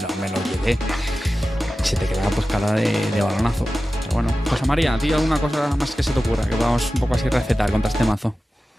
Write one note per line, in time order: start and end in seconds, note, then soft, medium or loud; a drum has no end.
0.00 closed hi-hat medium
0.00 swell medium
0.09 snare loud
0.09 closed hi-hat medium
0.18 snare soft
0.27 closed hi-hat medium
0.36 0.42 A3 loud
0.36 0.42 C#4 medium
0.36 0.42 E4 medium
0.36 0.42 G#4 loud
0.36 snare loud
0.36 closed hi-hat medium
0.45 snare loud
0.45 closed hi-hat medium
0.53 1.15 F#1 loud
0.53 0.60 A3 medium
0.53 0.60 C#4 medium
0.53 0.60 E4 medium
0.53 0.60 G#4 medium
0.53 kick loud
0.53 closed hi-hat medium
0.63 snare soft
0.72 kick loud
0.72 closed hi-hat medium
0.80 0.87 A3 loud
0.80 0.87 C#4 medium
0.80 0.87 E4 medium
0.80 0.87 G#4 loud
0.80 snare soft
0.89 snare loud
0.89 closed hi-hat medium
0.99 snare soft
1.07 1.14 A3 medium
1.07 1.14 C#4 medium
1.07 1.14 E4 medium
1.07 1.14 G#4 medium
1.07 closed hi-hat medium
1.16 closed hi-hat soft
1.25 1.68 A1 medium
1.25 closed hi-hat medium
1.43 1.94 A3 medium
1.43 1.94 C#4 medium
1.43 1.94 E4 medium
1.43 1.94 G#4 medium
1.43 1.49 C#5 medium
1.43 kick loud
1.43 closed hi-hat medium
1.52 1.58 C#5 medium
1.60 snare loud
1.60 closed hi-hat medium
1.70 1.91 E5 medium
1.79 1.95 F#1 medium
1.79 closed hi-hat medium
1.96 2.58 F#1 loud
1.96 2.21 A3 medium
1.96 2.21 C#4 medium
1.96 2.21 E4 medium
1.96 2.21 G#4 loud
1.96 kick loud
1.96 closed hi-hat medium
2.14 2.36 B4 medium
2.14 closed hi-hat medium
2.23 2.30 A3 loud
2.23 2.30 C#4 medium
2.23 2.30 E4 medium
2.23 2.30 G#4 loud
2.23 snare medium
2.32 snare loud
2.32 closed hi-hat loud
2.41 snare soft
2.50 2.60 A3 medium
2.50 2.60 C#4 medium
2.50 2.60 E4 medium
2.50 2.60 G#4 medium
2.50 snare loud
2.50 closed hi-hat medium
2.59 snare medium
2.68 closed hi-hat medium
2.77 snare soft
2.85 snare loud
2.85 closed hi-hat medium
2.94 3.01 A3 medium
2.94 3.01 C#4 medium
2.94 3.01 E4 medium
2.94 3.01 G#4 loud
2.94 snare loud
2.94 closed hi-hat medium
3.03 snare loud
3.03 closed hi-hat medium
3.12 3.19 A3 medium
3.12 3.19 C#4 medium
3.12 3.19 E4 medium
3.12 3.19 G#4 medium
3.12 3.20 C#5 medium
3.12 snare soft
3.21 3.48 F#5 medium
3.21 closed hi-hat medium
3.30 snare soft
3.39 4.00 F#1 loud
3.39 3.46 A3 medium
3.39 3.46 C#4 medium
3.39 3.46 E4 medium
3.39 3.46 G#4 medium
3.39 kick loud
3.39 closed hi-hat medium
3.48 snare soft
3.57 kick loud
3.57 closed hi-hat medium
3.66 3.73 A3 loud
3.66 3.72 C#4 medium
3.66 3.73 E4 medium
3.66 3.73 G#4 loud
3.66 snare soft
3.75 snare loud
3.75 closed hi-hat medium
3.84 snare soft
3.93 3.99 A3 medium
3.93 3.99 C#4 medium
3.93 3.99 E4 medium
3.93 3.99 G#4 medium
3.93 closed hi-hat medium
4.02 closed hi-hat soft
4.11 4.54 A1 medium
4.11 closed hi-hat medium
4.29 4.80 A3 medium
4.29 4.80 C#4 medium
4.29 4.80 E4 medium
4.29 4.80 G#4 medium
4.29 kick loud
4.29 closed hi-hat medium
4.46 snare loud
4.46 closed hi-hat medium
4.64 4.81 F#1 medium
4.64 closed hi-hat medium
4.82 5.43 F#1 loud
4.82 5.07 A3 medium
4.82 5.07 C#4 medium
4.82 5.07 E4 medium
4.82 5.07 G#4 loud
4.82 kick loud
4.82 closed hi-hat medium
5.00 closed hi-hat medium
5.09 5.15 A3 loud
5.09 5.15 C#4 medium
5.09 5.15 E4 medium
5.09 5.15 G#4 loud
5.09 snare medium
5.18 snare loud
5.18 closed hi-hat medium
5.27 snare soft
5.36 5.46 A3 medium
5.36 5.46 C#4 medium
5.36 5.46 E4 medium
5.36 5.46 G#4 medium
5.36 closed hi-hat medium
5.53 snare loud
5.53 closed hi-hat medium
5.63 snare soft
5.71 kick medium
5.71 closed hi-hat medium
5.80 snare loud
5.80 closed hi-hat medium
5.89 snare soft
5.98 kick medium
5.98 closed hi-hat medium
6.07 6.15 F#1 medium
6.07 6.14 A3 loud
6.07 6.14 C#4 medium
6.07 6.14 E4 loud
6.07 6.14 G#4 loud
6.07 snare loud
6.07 closed hi-hat medium
6.16 6.24 E1 loud
6.16 snare soft
6.25 6.86 F#1 loud
6.25 6.31 A3 medium
6.25 6.31 C#4 medium
6.25 6.31 E4 medium
6.25 6.31 G#4 medium
6.25 kick loud
6.25 closed hi-hat medium
6.34 snare soft
6.43 kick loud
6.43 closed hi-hat medium
6.52 6.58 A3 loud
6.52 6.58 C#4 medium
6.52 6.58 E4 medium
6.52 6.58 G#4 loud
6.52 snare soft
6.61 snare loud
6.61 closed hi-hat loud
6.70 snare soft
6.78 6.85 A3 medium
6.78 6.85 C#4 medium
6.78 6.85 E4 medium
6.78 6.85 G#4 medium
6.78 closed hi-hat medium
6.87 closed hi-hat soft
6.96 7.40 A1 medium
6.96 closed hi-hat medium
7.14 7.66 A3 medium
7.14 7.66 C#4 medium
7.14 7.66 E4 medium
7.14 7.66 G#4 medium
7.14 7.20 C#5 medium
7.14 kick loud
7.14 closed hi-hat medium
7.23 7.29 C#5 medium
7.32 snare loud
7.32 closed hi-hat medium
7.41 7.62 E5 medium
7.50 7.66 F#1 medium
7.50 closed hi-hat medium
7.67 8.12 F#1 loud
7.67 7.93 A3 medium
7.67 7.93 C#4 medium
7.67 7.93 E4 medium
7.67 7.93 G#4 loud
7.67 kick loud
7.67 closed hi-hat medium
7.85 7.93 F#5 loud
7.85 closed hi-hat medium
7.95 8.01 A3 loud
7.95 8.01 C#4 medium
7.95 8.01 E4 medium
7.95 8.01 G#4 loud
7.95 8.12 A5 medium
7.95 snare medium
8.03 snare loud
8.03 closed hi-hat medium